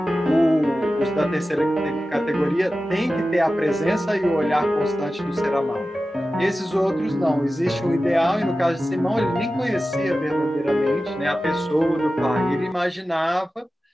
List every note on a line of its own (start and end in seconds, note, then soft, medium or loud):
0.07 0.26 F3 medium
0.07 1.54 G#4 medium
0.26 0.49 C4 medium
0.63 0.82 A#3 medium
0.82 1.01 G#3 medium
1.01 1.20 G3 medium
1.20 1.44 F3 medium
1.58 1.76 D#3 medium
1.58 3.05 A#4 medium
1.76 2.00 G3 medium
2.14 2.33 A#3 medium
2.34 2.57 F3 medium
2.72 2.90 G3 medium
2.90 3.09 F3 medium
3.10 3.33 E3 medium
3.10 3.83 C5 medium
3.48 3.66 G#3 medium
3.68 3.86 G3 medium
3.86 4.09 F3 medium
3.86 4.59 A#4 medium
4.23 4.42 G3 medium
4.42 4.61 A#3 medium
4.62 4.80 G#3 medium
4.62 5.36 G#4 medium
4.80 5.04 G3 medium
5.19 5.37 F3 medium
5.37 6.12 G#3 medium
5.37 5.61 A#4 medium
5.75 5.94 C5 medium
5.95 6.14 C#5 medium
6.14 6.33 C3 medium
6.14 6.88 D#5 medium
6.33 6.57 F#3 medium
6.71 6.90 F3 medium
6.89 7.09 D#3 medium
6.89 7.64 C5 medium
7.09 7.28 C#3 medium
7.27 7.51 C3 medium
7.66 7.85 A#2 medium
7.66 7.90 C#5 medium
7.85 8.08 C#3 medium
8.03 8.27 D#5 medium
8.23 8.41 F3 medium
8.42 8.65 C3 medium
8.42 9.15 F5 medium
8.79 8.98 C#3 medium
8.98 9.17 C3 medium
9.17 9.41 A#2 medium
9.17 9.36 A#4 medium
9.36 9.59 F5 medium
9.54 9.78 C3 medium
9.73 9.92 D#5 medium
9.93 10.16 C#3 medium
9.93 10.11 C#5 medium
10.12 10.30 C5 medium
10.30 10.54 D#3 medium
10.30 10.54 A#4 medium
10.68 10.91 G#3 medium
10.68 10.86 G#4 medium
10.86 11.10 C5 medium
11.06 11.29 G3 medium
11.25 11.43 D#5 medium
11.44 11.67 F3 medium
11.44 11.67 A#4 medium
11.81 12.04 D#3 medium
11.81 11.99 C5 medium
11.99 12.17 A#4 medium
12.18 12.35 B2 medium
12.18 12.72 G#4 medium
12.36 12.59 F#3 medium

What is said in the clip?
O, os da terceira categoria têm que ter a presença e o olhar constante do ser amado. Esses outros não. Existe um ideal, e no caso de Simão, ele nem conhecia verdadeiramente né, a pessoa do pai. Ele imaginava